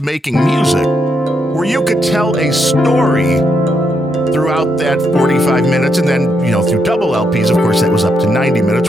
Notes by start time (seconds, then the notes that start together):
0.34 D3 F3 C4 E4 E5
0.39 F4
0.66 F4 A4
0.84 A4 C5
1.27 B4 D5
1.74 A4 C5
1.87 F4 A4
2.34 B4 D5
2.64 A4 C5
2.74 D3 C4 E4
2.78 F4
3.07 F4 A4
3.24 A4 C5
3.67 B4 D5
4.14 A4 C5
4.27 F4 A4
4.57 F4 A4
4.87 A4 C5
5.04 F4 A4
5.13 F3 D4 G4 A4
5.18 A4
5.47 F4 A4
5.64 A4 C5
6.07 B4 D5
6.54 A4 C5
6.67 F4 A4
7.14 B4 D5
7.44 A4 C5
7.53 F3 D4 G4
7.58 A4
7.87 F4 A4
8.04 A4 C5
8.47 F4 A4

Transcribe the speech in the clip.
making music, where you could tell a story throughout that 45 minutes. And then you know through double lps of course that was up to 90 minutes